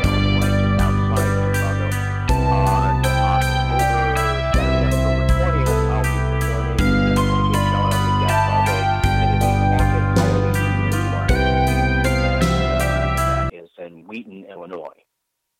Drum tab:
HH |xxxxxx|xxxxxx|xxxxxx|xxxxxx|
SD |------|------|------|------|
BD |o-o---|o-----|o-o---|o-----|

HH |xxxxxx|xxxxxx|
SD |---o--|---o--|
BD |o-o---|o-----|